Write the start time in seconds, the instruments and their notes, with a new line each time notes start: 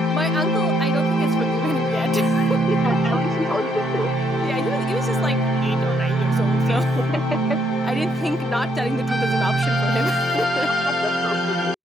Already playing: ambient pad E3 A3 G4 C5, violin section G4 G5
1.12 ambient pad C3
9.09 electric violin G5
9.62 ambient pad F3, violin section G3 G6, electric violin F5
10.00 ambient pad F5
10.27 ambient pad C4
10.37 ambient pad A4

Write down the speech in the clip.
My uncle, I don't think has forgiven him yet. At least he told you the truth. Yeah, he was he was just like eight or nine years old, so I didn't think not telling the truth as an option for him. That's so sweet.